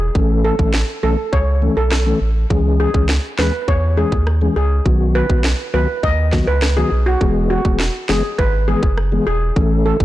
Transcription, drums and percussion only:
0.15 kick loud
0.59 kick medium
0.74 snare loud
1.33 kick medium
1.92 cross-stick medium
1.92 snare loud
2.50 kick loud
2.94 kick loud
3.09 snare loud
3.39 snare medium
3.68 kick medium
4.12 kick medium
4.27 cross-stick medium
4.86 kick loud
5.30 kick loud
5.44 snare loud
6.03 kick medium
6.33 kick loud
6.33 snare medium
6.62 cross-stick medium
6.62 snare loud
7.21 kick loud
7.65 kick loud
7.80 snare loud
8.09 snare loud
8.39 kick medium
8.83 kick medium
8.98 cross-stick medium
9.56 kick loud
10.00 kick medium

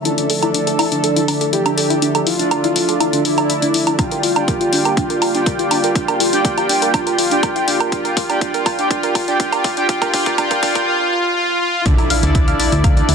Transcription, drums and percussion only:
0.05 closed hi-hat medium
0.18 closed hi-hat soft
0.30 open hi-hat loud
0.43 closed hi-hat soft
0.43 low woodblock soft
0.54 closed hi-hat medium
0.67 closed hi-hat soft
0.79 open hi-hat medium
0.79 low woodblock medium
0.92 closed hi-hat soft
1.04 closed hi-hat medium
1.16 closed hi-hat soft
1.28 open hi-hat loud
1.28 low woodblock soft
1.41 closed hi-hat soft
1.53 closed hi-hat medium
1.66 closed hi-hat soft
1.66 low woodblock medium
1.78 open hi-hat loud
1.90 closed hi-hat soft
2.02 closed hi-hat medium
2.15 closed hi-hat soft
2.15 low woodblock medium
2.27 open hi-hat loud
2.39 closed hi-hat soft
2.51 closed hi-hat medium
2.51 low woodblock medium
2.64 closed hi-hat soft
2.76 open hi-hat medium
2.89 closed hi-hat soft
3.00 closed hi-hat medium
3.00 low woodblock soft
3.13 closed hi-hat soft
3.25 open hi-hat loud
3.38 closed hi-hat soft
3.38 low woodblock medium
3.50 closed hi-hat medium
3.62 closed hi-hat soft
3.74 open hi-hat loud
3.87 closed hi-hat soft
3.87 low woodblock soft
3.99 kick loud
3.99 closed hi-hat medium
3.99 low woodblock medium
4.11 closed hi-hat soft
4.23 open hi-hat loud
4.36 closed hi-hat soft
4.36 low woodblock medium
4.48 kick loud
4.48 closed hi-hat medium
4.61 closed hi-hat soft
4.73 open hi-hat medium
4.85 closed hi-hat soft
4.85 low woodblock medium
4.97 kick loud
4.97 closed hi-hat medium
5.10 closed hi-hat soft
5.22 open hi-hat loud
5.22 low woodblock medium
5.35 closed hi-hat soft
5.46 kick loud
5.46 closed hi-hat medium
5.59 closed hi-hat soft
5.71 open hi-hat medium
5.71 low woodblock medium
5.84 closed hi-hat soft
5.95 kick loud
5.95 closed hi-hat medium
6.08 closed hi-hat soft
6.08 low woodblock medium
6.20 open hi-hat loud
6.33 closed hi-hat soft
6.45 kick loud
6.45 closed hi-hat medium
6.58 closed hi-hat soft
6.58 low woodblock medium
6.69 open hi-hat medium
6.82 closed hi-hat soft
6.94 kick loud
6.94 closed hi-hat medium
6.94 low woodblock medium
7.07 closed hi-hat soft
7.18 open hi-hat loud
7.31 closed hi-hat soft
7.43 kick loud
7.43 closed hi-hat medium
7.43 low woodblock medium
7.56 closed hi-hat soft
7.68 open hi-hat medium
7.80 closed hi-hat soft
7.80 low woodblock medium
7.92 kick loud
7.92 closed hi-hat medium
8.05 closed hi-hat soft
8.17 kick loud
8.17 open hi-hat loud
8.30 closed hi-hat soft
8.30 low woodblock medium
8.41 kick loud
8.41 closed hi-hat medium
8.54 closed hi-hat soft
8.66 kick loud
8.66 open hi-hat medium
8.66 low woodblock medium
8.79 closed hi-hat soft
8.91 kick loud
8.91 closed hi-hat medium
9.03 closed hi-hat soft
9.15 kick loud
9.15 open hi-hat loud
9.15 low woodblock medium
9.28 closed hi-hat soft
9.40 kick loud
9.40 closed hi-hat medium
9.53 closed hi-hat soft
9.53 low woodblock medium
9.64 kick loud
9.64 open hi-hat medium
9.77 closed hi-hat soft
9.89 kick loud
9.89 closed hi-hat medium
10.02 kick medium
10.02 closed hi-hat soft
10.02 low woodblock medium
10.14 kick loud
10.14 open hi-hat loud
10.26 kick medium
10.26 closed hi-hat soft
10.38 kick loud
10.38 closed hi-hat medium
10.38 low woodblock medium
10.51 kick medium
10.51 closed hi-hat soft
10.63 kick loud
10.63 open hi-hat medium
10.75 kick medium
10.75 closed hi-hat soft
11.86 kick loud
11.86 closed hi-hat medium
11.98 closed hi-hat soft
11.98 low woodblock medium
12.10 open hi-hat loud
12.23 closed hi-hat soft
12.35 kick loud
12.35 closed hi-hat medium
12.48 closed hi-hat soft
12.60 open hi-hat medium
12.72 closed hi-hat soft
12.84 kick loud
12.84 closed hi-hat medium
12.84 low woodblock medium
12.97 closed hi-hat soft
13.09 open hi-hat loud

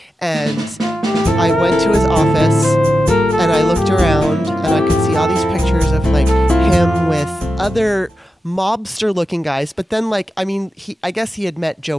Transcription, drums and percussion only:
0.34 snare soft
0.45 snare soft
0.57 snare soft
0.80 snare medium
1.03 snare medium
1.14 snare medium
1.25 kick medium
1.25 cross-stick medium
1.25 closed hi-hat soft
1.25 shaker medium
1.48 closed hi-hat soft
1.48 shaker soft
1.72 closed hi-hat soft
1.93 kick soft
1.93 cross-stick medium
1.93 closed hi-hat soft
1.93 shaker medium
2.16 kick soft
2.16 closed hi-hat soft
2.16 shaker medium
2.38 closed hi-hat soft
2.38 shaker soft
2.62 cross-stick medium
2.62 closed hi-hat soft
2.62 shaker soft
2.84 kick soft
2.84 closed hi-hat soft
2.84 shaker medium
3.07 kick medium
3.07 closed hi-hat soft
3.07 shaker medium
3.29 closed hi-hat soft
3.29 shaker soft
3.53 cross-stick medium
3.53 closed hi-hat soft
3.53 shaker soft
3.75 kick soft
3.75 closed hi-hat soft
3.75 shaker medium
3.98 kick medium
3.98 closed hi-hat soft
3.98 shaker medium
4.21 cross-stick medium
4.21 closed hi-hat soft
4.21 shaker soft
4.45 closed hi-hat soft
4.67 kick soft
4.67 closed hi-hat soft
4.67 shaker medium
4.90 kick medium
4.90 cross-stick medium
4.90 closed hi-hat soft
4.90 shaker medium
5.13 closed hi-hat soft
5.13 shaker soft
5.36 closed hi-hat soft
5.36 shaker soft
5.59 kick soft
5.59 cross-stick medium
5.59 closed hi-hat soft
5.59 shaker medium
5.81 kick soft
5.81 closed hi-hat soft
5.81 shaker medium
6.04 closed hi-hat soft
6.04 shaker soft
6.26 cross-stick medium
6.26 closed hi-hat soft
6.26 shaker soft
6.49 kick soft
6.49 closed hi-hat soft
6.49 shaker medium
6.72 kick medium
6.72 closed hi-hat soft
6.72 shaker medium
6.95 closed hi-hat soft
6.95 shaker soft
7.17 cross-stick medium
7.17 closed hi-hat soft
7.17 shaker soft
7.40 kick soft
7.40 closed hi-hat soft
7.40 shaker medium
7.63 kick medium
7.63 closed hi-hat soft
7.63 shaker medium
7.87 cross-stick soft
7.87 closed hi-hat soft
7.87 shaker soft
8.09 closed hi-hat soft
8.09 shaker soft
8.32 kick soft
8.32 closed hi-hat soft
8.32 shaker medium

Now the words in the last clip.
and I went to his office, and I looked around, and I could see all these pictures of like him with other mobster looking guys but then like i mean he i guess he had met joe